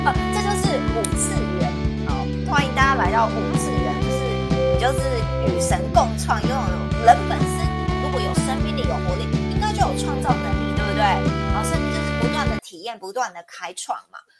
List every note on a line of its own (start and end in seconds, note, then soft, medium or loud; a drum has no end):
0.00 0.12 D2 loud
0.00 0.13 F#4 loud
0.00 0.15 A4 medium
0.04 0.14 E4 soft
0.04 0.15 F#4 medium
0.14 0.61 D2 loud
0.14 0.51 D3 medium
0.14 0.52 A3 medium
0.14 0.52 E4 medium
0.14 0.52 F#4 medium
0.14 0.62 F#4 loud
0.14 0.51 A4 medium
0.14 kick loud
0.14 crash medium
0.39 crash medium
0.52 0.64 E4 soft
0.52 0.64 F#4 medium
0.52 0.64 A4 medium
0.63 1.10 D2 loud
0.63 0.88 D3 medium
0.63 0.87 A3 medium
0.63 0.87 E4 medium
0.63 1.16 E4 loud
0.63 0.89 F#4 medium
0.63 0.89 A4 medium
0.63 snare loud
0.63 crash medium
0.88 1.24 A3 medium
0.88 1.25 E4 medium
0.88 1.24 F#4 medium
0.88 1.22 A4 medium
0.88 kick medium
0.88 crash medium
1.12 2.05 D2 loud
1.12 1.86 D4 medium
1.12 kick loud
1.12 crash medium
1.23 1.35 E4 soft
1.23 1.36 F#4 medium
1.23 1.36 A4 medium
1.35 1.59 A3 medium
1.35 1.60 E4 medium
1.35 1.61 F#4 medium
1.35 1.61 A4 medium
1.35 kick medium
1.35 crash medium
1.60 1.97 D3 medium
1.60 1.97 A3 medium
1.60 1.97 E4 medium
1.60 1.98 F#4 loud
1.60 1.96 A4 loud
1.60 snare loud
1.60 crash medium
1.74 snare soft
1.84 kick medium
1.84 crash medium
1.97 2.10 E4 medium
1.97 2.10 F#4 medium
1.97 2.09 A4 medium
2.09 2.55 D2 loud
2.09 2.21 D3 medium
2.09 2.22 G3 loud
2.09 2.22 D4 loud
2.09 2.21 G4 loud
2.09 2.21 B4 loud
2.09 kick loud
2.09 crash medium
2.22 2.47 D4 soft
2.22 2.46 G4 medium
2.22 2.44 B4 medium
2.33 crash medium
2.46 2.57 D4 soft
2.46 2.58 G4 medium
2.46 2.57 B4 medium
2.57 3.03 D2 loud
2.57 2.81 D3 medium
2.57 2.81 G3 medium
2.57 2.80 D4 medium
2.57 2.81 D4 medium
2.57 2.82 G4 medium
2.57 2.83 B4 medium
2.57 snare loud
2.57 crash medium
2.81 3.18 G3 medium
2.81 3.53 D4 medium
2.81 3.18 D4 medium
2.81 3.18 G4 medium
2.81 3.17 B4 medium
2.81 kick medium
2.81 crash medium
3.05 3.98 D2 loud
3.05 kick loud
3.05 crash loud
3.18 3.28 D4 soft
3.18 3.29 G4 soft
3.18 3.30 B4 medium
3.29 3.41 G3 medium
3.29 3.42 D4 medium
3.29 3.42 G4 medium
3.29 3.40 B4 medium
3.29 crash medium
3.41 3.54 D4 soft
3.41 3.55 G4 medium
3.41 3.54 B4 medium
3.52 3.90 D3 medium
3.52 3.90 G3 medium
3.52 3.91 D4 medium
3.52 4.01 F#4 loud
3.52 snare loud
3.52 crash medium
3.56 3.88 B4 medium
3.67 snare soft
3.77 kick medium
3.77 crash medium
3.90 4.03 D4 medium
3.90 4.03 G4 medium
3.90 4.02 B4 medium
4.00 4.48 C2 loud
4.00 4.14 C3 medium
4.00 4.14 E3 medium
4.00 4.15 G3 medium
4.00 4.15 C4 medium
4.00 4.14 E4 medium
4.00 4.49 G4 loud
4.00 kick loud
4.00 crash medium
4.04 4.13 C5 medium
4.14 4.40 G3 soft
4.14 4.39 C4 soft
4.14 4.39 E4 medium
4.14 4.37 C5 medium
4.26 crash medium
4.39 4.50 G3 medium
4.39 4.51 C4 soft
4.39 4.51 E4 medium
4.39 4.51 C5 medium
4.50 4.96 C2 loud
4.50 4.74 C3 medium
4.50 4.75 E3 medium
4.50 4.73 G3 medium
4.50 4.74 C4 medium
4.50 4.75 E4 medium
4.50 4.99 G4 loud
4.50 4.75 C5 loud
4.50 snare loud
4.50 crash medium
4.74 5.11 G3 medium
4.74 5.11 C4 medium
4.74 5.10 E4 medium
4.74 5.09 C5 medium
4.74 kick medium
4.74 crash medium
4.98 5.44 C2 loud
4.98 5.71 E4 loud
4.98 kick loud
4.98 crash medium
5.10 5.21 G3 soft
5.10 5.23 C4 soft
5.10 5.23 E4 medium
5.10 5.22 C5 medium
5.22 5.46 G3 medium
5.22 5.47 C4 medium
5.22 5.47 E4 medium
5.22 5.48 C5 medium
5.22 kick medium
5.22 crash medium
5.45 5.68 E2 medium
5.45 5.83 C3 medium
5.45 5.83 E3 medium
5.45 5.83 G3 medium
5.45 5.84 C4 medium
5.45 5.83 E4 medium
5.45 5.82 C5 loud
5.45 snare loud
5.45 crash medium
5.59 snare soft
5.70 5.92 D2 medium
5.70 kick medium
5.70 crash medium
5.83 5.95 G3 medium
5.83 5.95 C4 medium
5.83 5.94 E4 medium
5.83 5.95 C5 medium
5.94 6.40 D2 loud
5.94 6.07 D3 medium
5.94 6.07 A3 medium
5.94 6.07 E4 medium
5.94 6.07 F#4 loud
5.94 6.05 A4 loud
5.94 kick loud
5.94 crash medium
6.06 6.32 E4 medium
6.06 6.30 F#4 medium
6.06 6.28 A4 medium
6.19 crash medium
6.30 6.42 E4 soft
6.30 6.42 F#4 medium
6.30 6.42 A4 medium
6.42 6.89 D2 loud
6.42 6.67 D3 medium
6.42 6.65 A3 medium
6.42 6.89 D4 medium
6.42 6.66 E4 medium
6.42 6.67 F#4 medium
6.42 6.68 A4 medium
6.42 snare loud
6.42 crash medium
6.66 7.03 A3 medium
6.66 7.03 E4 medium
6.66 7.04 F#4 medium
6.66 7.02 A4 medium
6.66 kick medium
6.66 crash medium
6.91 7.84 D2 loud
6.91 7.41 D4 loud
6.91 kick loud
6.91 crash loud
7.04 7.16 E4 medium
7.04 7.16 F#4 soft
7.04 7.16 A4 medium
7.16 7.40 A3 medium
7.16 7.41 E4 medium
7.16 7.41 F#4 medium
7.16 7.41 A4 medium
7.16 crash medium
7.39 7.76 D3 medium
7.39 7.77 A3 medium
7.39 7.77 E4 medium
7.39 7.87 F#4 loud
7.39 7.77 F#4 medium
7.39 7.76 A4 medium
7.39 snare loud
7.39 crash medium
7.54 snare soft
7.64 kick medium
7.64 crash medium
7.77 7.90 E4 medium
7.77 7.89 F#4 medium
7.77 7.89 A4 medium
7.88 8.34 D2 medium
7.88 8.00 D3 medium
7.88 8.01 A3 medium
7.88 8.01 E4 medium
7.88 8.10 F#4 loud
7.88 8.01 F#4 medium
7.88 7.99 A4 medium
7.88 kick loud
7.88 crash medium
8.00 8.26 E4 soft
8.00 8.25 F#4 medium
8.00 8.24 A4 medium
8.12 8.34 F#4 loud
8.12 crash medium
8.25 8.36 E4 medium
8.25 8.37 F#4 medium
8.25 8.37 A4 medium
8.35 8.82 D2 loud
8.35 8.60 D3 medium
8.35 8.59 A3 medium
8.35 8.61 E4 loud
8.35 8.60 E4 medium
8.35 8.61 F#4 medium
8.35 8.61 A4 loud
8.35 snare loud
8.35 crash medium
8.59 8.97 A3 medium
8.59 9.56 D4 medium
8.59 8.97 E4 medium
8.59 8.96 F#4 medium
8.59 8.95 A4 medium
8.59 kick medium
8.59 crash medium
8.84 9.77 D2 loud
8.84 kick loud
8.84 crash medium
8.96 9.09 E4 soft
8.96 9.09 F#4 medium
8.96 9.08 A4 medium
9.08 9.33 A3 medium
9.08 9.33 E4 medium
9.08 9.33 F#4 medium
9.08 9.34 A4 medium
9.08 kick medium
9.08 crash medium
9.32 9.69 D3 medium
9.32 9.69 A3 medium
9.32 9.70 E4 medium
9.32 9.70 F#4 loud
9.32 9.69 A4 loud
9.32 snare loud
9.32 crash medium
9.56 kick medium
9.56 crash medium
9.70 9.83 E4 medium
9.70 9.82 F#4 medium
9.70 9.82 A4 medium
9.80 10.27 D2 loud
9.80 10.18 D3 medium
9.80 10.18 G3 medium
9.80 10.18 D4 medium
9.80 kick loud
9.80 crash medium
9.84 10.18 G4 medium
9.84 10.17 B4 loud
10.05 crash medium
10.18 10.30 D4 medium
10.18 10.30 G4 medium
10.18 10.30 B4 medium
10.28 10.74 D2 loud
10.28 10.54 D3 medium
10.28 10.54 G3 medium
10.28 10.74 D4 loud
10.28 10.54 D4 loud
10.28 10.55 G4 medium
10.28 snare loud
10.28 crash medium
10.33 10.55 B4 medium
10.52 10.91 G3 medium
10.52 kick medium
10.52 crash medium
10.57 10.91 D4 medium
10.57 10.90 G4 medium
10.57 10.89 B4 medium
10.77 11.70 D2 loud
10.77 11.31 D4 loud
10.77 kick loud
10.77 crash medium
10.90 11.03 D4 medium
10.90 11.03 G4 soft
10.90 11.02 B4 medium
11.01 11.26 G3 medium
11.01 11.27 D4 medium
11.01 11.27 G4 medium
11.01 11.27 B4 medium
11.01 crash medium
11.25 11.62 D3 medium
11.25 11.63 G3 medium
11.25 11.63 D4 medium
11.25 11.63 G4 medium
11.25 11.62 B4 loud
11.25 snare loud
11.25 crash medium
11.29 11.78 E4 loud
11.39 snare soft
11.50 kick medium
11.50 crash medium
11.63 11.75 D4 soft
11.63 11.76 G4 medium
11.63 11.75 B4 medium
11.74 12.20 D2 loud
11.74 11.86 D3 medium
11.74 11.87 A3 medium
11.74 12.59 D4 loud
11.74 11.87 D4 medium
11.74 11.87 F#4 medium
11.74 11.85 A4 medium
11.74 kick loud
11.74 crash medium
11.87 12.12 D4 soft
11.87 12.11 F#4 medium
11.87 12.09 A4 medium
11.98 crash medium
12.11 12.22 D4 soft
12.11 12.22 F#4 medium
12.11 12.23 A4 medium
12.22 12.59 D2 loud
12.22 12.47 D3 medium
12.22 12.45 A3 medium
12.22 12.46 D4 medium
12.22 12.47 F#4 medium
12.22 12.47 A4 medium
12.22 snare loud
12.22 crash medium
12.46 12.59 A3 medium
12.46 12.59 D4 medium
12.46 12.59 F#4 medium
12.46 12.59 A4 medium
12.46 kick medium
12.46 crash medium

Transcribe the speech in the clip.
这就是五次元哦，欢迎大家来到五次元，就是你就是与神共创，拥有人本身如果有生命力、有活力，应该就有创造能力，对不对？好，生命就是不断的体验、不断的开创嘛。